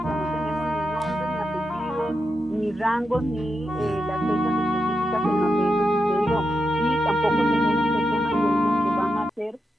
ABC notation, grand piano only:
X:1
M:3/4
L:1/8
Q:1/4=58
K:Ebm
V:1 name="Grand piano"
E,,2 G,2 [B,E]2 | E,,2 [G,B,E]2 [G,B,E]2 | E,,2 [A,B,=D]2 [A,B,D]2 |]